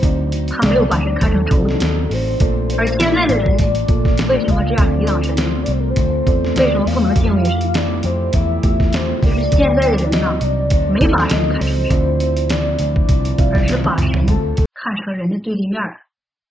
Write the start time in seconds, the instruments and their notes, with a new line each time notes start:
Already playing: soft synth lead C5
0.02 picked electric bass D2, clean electric guitar D3 F#3 C4 D#4, reed electric piano C4 D#4 F#4 D5, kick, closed hi-hat
0.31 clean electric guitar F#3 C4 D#4, closed hi-hat
0.48 closed hi-hat
0.61 picked electric bass C2, clean electric guitar D3 F#3 C4 D#4, snare, closed hi-hat
0.65 soft synth lead D5
0.91 picked electric bass D2, clean electric guitar F#3 C4 D#4, closed hi-hat
0.95 soft synth lead D5
1.20 picked electric bass D#2, clean electric guitar D3 F#3 C4 D#4, soft synth lead A4, kick, closed hi-hat
1.50 picked electric bass C2, clean electric guitar F#3 C4 D#4, reed electric piano C4 D#4 F#4 D5, kick, closed hi-hat
1.69 snare
1.80 picked electric bass D#2, clean electric guitar D3 F#3 C4 D#4, snare, closed hi-hat
2.09 picked electric bass A1, clean electric guitar F#3 C4 D#4, open hi-hat
2.13 soft synth lead C5
2.39 picked electric bass A#1, clean electric guitar A#2 A3 D4 F4, reed electric piano A#3 F4 A4 D5, soft synth lead C5, kick, closed hi-hat
2.70 clean electric guitar A3 D4 F4, soft synth lead C5, closed hi-hat
2.87 closed hi-hat
2.98 clean electric guitar A#2 A3 D4 F4, soft synth lead D5, snare, closed hi-hat
3.29 picked electric bass A1, clean electric guitar A3 D4 F4, closed hi-hat
3.46 kick
3.58 picked electric bass A1, clean electric guitar A#2 A3 D4 F4, soft synth lead D5, kick, closed hi-hat
3.75 closed hi-hat
3.88 picked electric bass A#1, clean electric guitar A3 D4 F4, reed electric piano A#3 F4 A4 D5, kick, closed hi-hat
4.05 kick, snare
4.17 clean electric guitar A#2 A3 D4 F4, snare, closed hi-hat
4.48 picked electric bass C#2, clean electric guitar A3 D4 F4, soft synth lead F5, kick, closed hi-hat
4.78 picked electric bass D2, clean electric guitar D3 A3 C4 F4, reed electric piano C4 F4 A4 D5, soft synth lead D5, kick, closed hi-hat
5.07 clean electric guitar C4 F4, closed hi-hat
5.11 clean electric guitar A3
5.24 closed hi-hat
5.37 clean electric guitar D3 A3 C4 F4, soft synth lead C5, snare, closed hi-hat
5.63 clean electric guitar F4, soft synth lead D5, closed hi-hat
5.68 picked electric bass C2, clean electric guitar A3 C4, soft synth lead C5
5.80 soft synth lead A#4
5.90 soft synth lead C5
5.96 picked electric bass D2, clean electric guitar D3 A3 C4 F4, soft synth lead C5, kick, closed hi-hat
6.26 picked electric bass E2, clean electric guitar A3 C4 F4, reed electric piano C4 F4 A4 D5, kick, closed hi-hat
6.45 snare
6.56 picked electric bass D2, clean electric guitar D3 A3 C4, soft synth lead D5, snare, closed hi-hat
6.60 clean electric guitar F4
6.85 picked electric bass E2, clean electric guitar A3 C4 F4, soft synth lead F5, open hi-hat
7.15 picked electric bass F2, clean electric guitar F3 A3 E4 G4, reed electric piano A3 F4 G4 F5, kick, closed hi-hat
7.45 clean electric guitar A3 E4 G4, closed hi-hat
7.61 closed hi-hat
7.74 clean electric guitar F3 A3 E4 G4, soft synth lead D5, snare, closed hi-hat
8.03 picked electric bass F2, clean electric guitar E4 G4, soft synth lead C5, closed hi-hat
8.08 clean electric guitar A3
8.33 picked electric bass E2, clean electric guitar F3 A3 E4 G4, soft synth lead E5, kick, closed hi-hat
8.63 picked electric bass E2, reed electric piano A3 F4 G4 E5, clean electric guitar A3 E4 G4, kick, closed hi-hat
8.80 kick, snare
8.93 clean electric guitar F3 A3 E4 G4, soft synth lead C5, snare, closed hi-hat
9.22 picked electric bass C#2, clean electric guitar A3 E4 G4, soft synth lead D5, kick, open hi-hat
9.51 picked electric bass D2, clean electric guitar D3 F#3 C4 D#4, reed electric piano C4 D#4 F#4 D5, soft synth lead D5, kick, closed hi-hat
9.81 clean electric guitar F#3 C4 D#4, soft synth lead D5, closed hi-hat
9.98 closed hi-hat
10.11 clean electric guitar D3 F#3 C4 D#4, soft synth lead D#5, snare, closed hi-hat
10.41 picked electric bass C2, clean electric guitar F#3 C4 D#4, soft synth lead D5, closed hi-hat
10.70 picked electric bass D2, clean electric guitar D3 F#3 C4 D#4, soft synth lead D5, kick, closed hi-hat
11.00 picked electric bass D#2, clean electric guitar F#3 C4 D#4, reed electric piano C4 D#4 F#4 A4, kick, closed hi-hat
11.18 snare
11.29 picked electric bass D2, clean electric guitar D3 F#3 C4 D#4, soft synth lead D#5, snare, closed hi-hat
11.59 picked electric bass C#2, clean electric guitar F#3 C4 D#4, soft synth lead C5, open hi-hat
11.90 picked electric bass D2, clean electric guitar D3 F3 C4 E4, reed electric piano C4 E4 F4 D5, soft synth lead C5, kick, closed hi-hat
12.19 clean electric guitar F3 C4 E4, closed hi-hat
12.37 closed hi-hat
12.49 clean electric guitar D3 F3 C4 E4, soft synth lead D5, snare, closed hi-hat
12.79 picked electric bass D2, clean electric guitar F3 C4 E4, soft synth lead D5, closed hi-hat
12.96 kick
13.09 picked electric bass C2, clean electric guitar D3 F3 C4 E4, kick, closed hi-hat
13.25 closed hi-hat
13.38 picked electric bass C2, clean electric guitar F3 C4 E4, reed electric piano C4 F4 E5 F5, kick, closed hi-hat
13.55 kick, snare
13.68 clean electric guitar D3 F3 C4 E4, snare, closed hi-hat
13.84 high tom
13.97 picked electric bass C#2, clean electric guitar F3 C4 E4, closed hi-hat, mid tom
14.14 floor tom
14.27 picked electric bass D2, clean electric guitar D3 C4 F4 A4, soft synth lead A4, kick, closed hi-hat
14.56 picked electric bass D2, clean electric guitar C4 F4 A4, soft synth lead A4, kick, closed hi-hat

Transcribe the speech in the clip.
他没有把神看成仇敌。而现在的人呢，为什么这样抵挡神？为什么不能敬畏神？就是现在的人呐，没把神看成神，而是把神看成人的对立面。